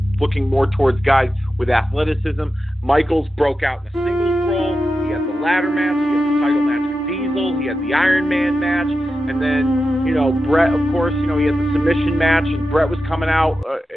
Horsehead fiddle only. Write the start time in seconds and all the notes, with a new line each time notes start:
3.95 F4
4.59 D#4
5.25 D4
7.18 C4
7.82 D4
9.08 C4
10.35 D4
10.98 D4